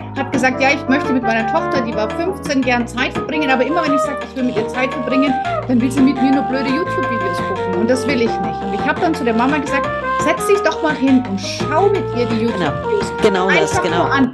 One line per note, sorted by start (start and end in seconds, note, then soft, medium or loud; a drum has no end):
0.00 0.30 G#1 medium
0.00 0.10 F#4 medium
0.00 0.10 G#4 medium
0.16 0.45 F#3 medium
0.16 0.45 F#4 medium
0.16 0.45 G#4 medium
0.16 high bongo soft
0.16 high conga soft
0.16 high timbale medium
0.33 1.16 G1 medium
0.33 0.42 D4 medium
0.33 high bongo medium
0.33 low bongo medium
0.33 high conga medium
0.33 high timbale medium
0.33 low timbale medium
0.51 0.80 D3 medium
0.51 0.81 D4 medium
0.51 0.89 E4 medium
0.51 0.81 D5 medium
0.51 high bongo soft
0.69 high bongo medium
0.69 high conga soft
0.69 high timbale medium
0.87 1.16 D3 medium
0.87 1.16 D4 medium
0.87 1.04 F4 medium
0.87 1.16 D5 medium
0.87 high conga soft
1.04 1.13 A4 medium
1.04 high bongo medium
1.04 high conga medium
1.04 high timbale medium
1.04 low timbale medium
1.21 1.71 D2 medium
1.21 1.51 F3 medium
1.21 1.51 F4 medium
1.21 1.51 G4 medium
1.21 1.31 G4 medium
1.21 high conga soft
1.39 1.59 G4 medium
1.39 high bongo medium
1.39 high conga soft
1.39 high timbale medium
1.57 1.86 D3 medium
1.57 1.86 D4 medium
1.57 1.85 F4 loud
1.57 1.86 D5 medium
1.57 high conga soft
1.57 high timbale medium
1.74 2.57 E2 medium
1.74 high bongo medium
1.74 low bongo medium
1.74 high conga medium
1.74 low timbale medium
1.86 1.94 D4 medium
1.92 2.07 D3 medium
1.92 2.07 D4 medium
1.92 2.29 E4 medium
1.92 2.07 D5 medium
1.92 high conga medium
1.92 high timbale medium
2.10 2.25 D3 medium
2.10 2.25 D4 medium
2.10 2.25 D5 medium
2.10 high bongo medium
2.10 high conga soft
2.10 high timbale medium
2.28 2.57 G#3 medium
2.28 2.63 C#4 medium
2.28 2.57 G#4 medium
2.28 2.57 B4 medium
2.28 high bongo soft
2.28 high conga soft
2.45 high bongo soft
2.45 high conga medium
2.45 high timbale medium
2.45 low timbale medium
2.63 3.12 B1 medium
2.63 2.92 G#3 medium
2.63 2.92 G#4 medium
2.63 2.92 B4 medium
2.63 high conga soft
2.63 high timbale medium
2.80 high bongo medium
2.80 high conga soft
2.98 3.27 G#3 medium
2.98 3.27 G#4 medium
2.98 3.27 B4 medium
2.98 high bongo soft
2.98 high conga soft
2.98 high timbale medium
3.15 3.98 D#2 medium
3.15 3.23 G#4 medium
3.15 high bongo medium
3.15 low bongo medium
3.15 high conga medium
3.15 high timbale medium
3.15 low timbale medium
3.33 3.62 D#3 medium
3.33 3.62 D#4 medium
3.33 3.66 A#4 medium
3.33 3.62 D#5 medium
3.33 high bongo soft
3.51 high bongo medium
3.51 high conga soft
3.51 high timbale medium
3.51 long guiro medium
3.68 3.97 D#3 medium
3.68 3.98 D#4 medium
3.68 3.88 C5 medium
3.68 3.98 D#5 medium
3.68 high conga soft
3.86 4.06 D#5 loud
3.86 high bongo medium
3.86 high conga medium
3.86 high timbale medium
3.86 low timbale medium
3.86 short guiro medium
4.03 4.53 D#2 medium
4.03 4.33 G3 medium
4.03 4.33 G4 medium
4.03 4.33 A#4 medium
4.03 4.22 D5 medium
4.03 high conga soft
4.03 short guiro medium
4.21 high bongo medium
4.21 high conga soft
4.21 high timbale medium
4.21 long guiro medium
4.39 4.68 D#3 medium
4.39 4.68 D#4 medium
4.39 4.68 D#5 medium
4.39 high conga soft
4.39 high timbale medium
4.56 5.39 D#2 medium
4.56 4.76 A#4 medium
4.56 high bongo medium
4.56 low bongo medium
4.56 high conga medium
4.56 low timbale medium
4.56 short guiro medium
4.74 4.89 D#3 medium
4.74 4.89 D#4 medium
4.74 5.11 C#5 medium
4.74 4.89 D#5 medium
4.74 high timbale medium
4.74 short guiro medium
4.92 5.07 D#3 medium
4.92 5.07 D#4 medium
4.92 5.07 D#5 medium
4.92 high bongo medium
4.92 high conga soft
4.92 high timbale medium
4.92 long guiro medium
5.09 5.39 G3 medium
5.09 5.39 G4 medium
5.09 5.39 A#4 medium
5.09 5.29 D#5 medium
5.09 high bongo soft
5.09 high conga soft
5.27 5.44 G5 loud
5.27 high bongo medium
5.27 high conga medium
5.27 high timbale medium
5.27 low timbale medium
5.27 short guiro medium
5.44 5.94 A#1 medium
5.44 5.74 G3 medium
5.44 5.74 G4 medium
5.44 5.74 A#4 medium
5.44 5.61 F5 medium
5.44 high conga soft
5.44 high timbale medium
5.44 short guiro medium
5.62 high bongo medium
5.62 high conga soft
5.62 long guiro medium
5.80 6.09 G3 medium
5.80 6.09 G4 medium
5.80 6.09 A#4 medium
5.80 high bongo soft
5.80 high conga soft
5.80 high timbale medium
5.97 6.80 D2 medium
5.97 6.14 F4 medium
5.97 high bongo medium
5.97 low bongo medium
5.97 high conga medium
5.97 high timbale medium
5.97 low timbale medium
5.97 short guiro medium
6.15 6.44 F3 medium
6.15 6.44 F4 medium
6.15 6.53 G4 medium
6.15 6.45 F5 medium
6.15 high bongo soft
6.15 short guiro medium
6.33 high bongo medium
6.33 high conga soft
6.33 high timbale medium
6.33 long guiro medium
6.50 6.79 F3 medium
6.50 6.80 F4 medium
6.50 6.69 A4 medium
6.50 6.80 F5 medium
6.50 high conga soft
6.67 6.85 C5 loud
6.67 high bongo medium
6.67 high conga medium
6.67 high timbale medium
6.67 low timbale medium
6.67 short guiro medium
6.85 7.35 A1 medium
6.85 7.15 A3 medium
6.85 7.15 A4 medium
6.85 7.52 C5 loud
6.85 7.15 C5 medium
6.85 high conga soft
6.85 short guiro medium
7.03 high bongo medium
7.03 high conga soft
7.03 high timbale medium
7.03 long guiro medium
7.20 7.49 F3 medium
7.20 7.50 F4 medium
7.20 7.50 F5 medium
7.20 high conga soft
7.20 high timbale medium
7.38 8.20 G1 medium
7.38 high bongo medium
7.38 low bongo medium
7.38 high conga medium
7.38 low timbale medium
7.38 short guiro medium
7.56 7.70 F3 medium
7.56 7.71 F4 medium
7.56 7.89 A#4 loud
7.56 7.71 F5 medium
7.56 high timbale medium
7.56 short guiro medium
7.73 7.88 F3 medium
7.73 7.88 F4 medium
7.73 7.89 F5 medium
7.73 high bongo medium
7.73 high conga soft
7.73 high timbale medium
7.73 long guiro medium
7.92 8.20 A#3 medium
7.92 8.20 G4 medium
7.92 8.24 A4 medium
7.92 8.21 D5 medium
7.92 high conga soft
8.09 high conga medium
8.09 high timbale medium
8.09 short guiro medium
8.26 8.75 C2 medium
8.26 8.55 G3 medium
8.26 8.55 G4 medium
8.26 8.76 G4 medium
8.26 8.56 A#4 medium
8.26 high bongo medium
8.26 high timbale medium
8.26 short guiro medium
8.43 low bongo medium
8.43 high conga soft
8.43 low timbale medium
8.43 long guiro medium
8.61 8.90 G3 medium
8.61 8.91 G4 medium
8.61 8.91 A#4 medium
8.61 high conga soft
8.61 low timbale medium
8.79 9.61 F2 medium
8.79 8.88 G4 medium
8.79 low bongo medium
8.79 high conga medium
8.79 low timbale medium
8.79 short guiro medium
8.96 9.11 F3 medium
8.96 9.11 F4 medium
8.96 9.69 A4 medium
8.96 9.11 F5 medium
8.96 low bongo medium
8.96 high conga medium
8.96 low timbale medium
8.96 short guiro medium
9.14 high bongo medium
9.14 high conga soft
9.14 high timbale medium
9.14 long guiro medium
9.31 9.60 F3 medium
9.31 9.60 F4 medium
9.31 9.61 F5 medium
9.31 high conga soft
9.49 high bongo medium
9.49 high conga medium
9.49 high timbale medium
9.49 low timbale medium
9.49 short guiro medium
9.66 10.16 C2 medium
9.66 9.81 C4 medium
9.66 9.86 C5 loud
9.66 9.81 C5 medium
9.66 9.82 C6 medium
9.66 high bongo soft
9.66 high conga soft
9.66 high timbale medium
9.66 short guiro medium
9.84 9.99 F4 medium
9.84 10.01 D5 loud
9.84 9.99 F5 medium
9.84 9.99 F6 medium
9.84 high bongo medium
9.84 high conga soft
9.84 low conga medium
9.84 high timbale medium
9.84 long guiro medium
10.02 10.31 C4 medium
10.02 10.35 C5 loud
10.02 10.31 C5 medium
10.02 10.31 C6 medium
10.02 high bongo soft
10.02 high conga soft
10.19 11.02 D#2 medium
10.19 high bongo medium
10.19 low bongo medium
10.19 high conga medium
10.19 high timbale medium
10.19 low timbale medium
10.19 short guiro medium
10.37 10.52 F#4 medium
10.37 10.74 G#4 medium
10.37 10.52 F#5 medium
10.37 10.52 F#6 medium
10.37 high bongo soft
10.37 high conga medium
10.37 high timbale medium
10.37 short guiro medium
10.55 10.83 F#3 medium
10.55 10.84 F#4 medium
10.55 10.84 F#5 medium
10.55 high bongo medium
10.55 high conga soft
10.55 high timbale medium
10.55 long guiro medium
10.72 11.07 A#4 medium
10.72 high bongo soft
10.72 high conga soft
10.89 11.05 A#3 medium
10.89 11.05 A#4 medium
10.89 11.05 A#5 medium
10.89 high bongo medium
10.89 high conga medium
10.89 high timbale medium
10.89 low timbale medium
10.89 short guiro medium
11.07 11.56 G#1 medium
11.07 11.36 F#3 medium
11.07 11.36 F#4 medium
11.07 11.37 F#5 medium
11.07 high bongo soft
11.07 high conga soft
11.07 high timbale medium
11.07 short guiro medium
11.25 high bongo medium
11.25 high conga soft
11.25 long guiro medium
11.43 11.72 D#4 medium
11.43 11.72 D#5 medium
11.43 11.72 D#6 medium
11.43 high conga soft
11.60 12.42 A#1 medium
11.60 11.80 G#4 medium
11.60 high bongo medium
11.60 low bongo medium
11.60 high conga medium
11.60 high timbale medium
11.60 low timbale medium
11.60 short guiro medium
11.78 12.07 A3 medium
11.78 12.07 A4 medium
11.78 12.50 A4 medium
11.78 12.07 A5 medium
11.78 high bongo soft
11.78 short guiro medium
11.95 high bongo medium
11.95 high conga soft
11.95 high timbale medium
11.95 long guiro medium
12.13 12.42 F3 medium
12.13 12.42 F4 medium
12.13 12.42 F5 medium
12.13 high conga soft
12.30 high bongo medium
12.30 high conga medium
12.30 high timbale medium
12.30 low timbale medium
12.30 short guiro medium
12.48 12.97 F2 medium
12.48 12.62 A#3 medium
12.48 12.62 A#4 medium
12.48 12.66 C5 medium
12.48 12.63 A#5 medium
12.48 high bongo soft
12.48 high conga soft
12.48 high timbale medium
12.48 short guiro medium
12.66 12.80 F4 medium
12.66 12.85 D5 medium
12.66 12.80 F5 medium
12.66 12.81 F6 medium
12.66 high bongo medium
12.66 high conga soft
12.66 low conga medium
12.66 high timbale medium
12.66 long guiro medium
12.83 13.12 A#3 medium
12.83 13.12 A#4 medium
12.83 13.38 A#4 loud
12.83 13.12 A#5 medium
12.83 high bongo soft
12.83 high conga soft
13.01 13.83 D#2 medium
13.01 high bongo medium
13.01 low bongo medium
13.01 high conga medium
13.01 high timbale medium
13.01 low timbale medium
13.01 short guiro medium
13.18 13.33 G4 medium
13.18 13.33 G5 medium
13.18 13.33 G6 medium
13.18 high bongo soft
13.18 high conga medium
13.18 high timbale medium
13.18 short guiro medium
13.36 13.65 G3 medium
13.36 13.65 G4 medium
13.36 13.55 A4 medium
13.36 13.65 G5 medium
13.36 high bongo medium
13.36 high conga soft
13.36 high timbale medium
13.36 long guiro medium
13.54 14.24 A#4 medium
13.54 high bongo soft
13.54 high conga soft
13.71 13.86 A#3 medium
13.71 13.86 A#4 medium
13.71 13.86 A#5 medium
13.71 high bongo medium
13.71 high conga medium
13.71 high timbale medium
13.71 low timbale medium
13.71 short guiro medium
13.89 14.24 A#1 medium
13.89 14.18 G3 medium
13.89 14.18 G4 medium
13.89 14.18 G5 medium
13.89 high bongo soft
13.89 high conga soft
13.89 high timbale loud
13.89 short guiro medium
14.06 high bongo medium
14.06 high conga soft
14.06 long guiro medium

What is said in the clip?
hat gesagt, ja, ich möchte mit meiner Tochter, die war 15, gern Zeit verbringen, aber immer wenn ich sage, ich will mit ihr Zeit verbringen, dann will sie mit mir nur blöde YouTube-Videos gucken und das will ich nicht. Und ich habe dann zu der Mama gesagt, setz dich doch mal hin und schau mit ihr die genau. YouTube-Videos. Genau, genau das, genau. an.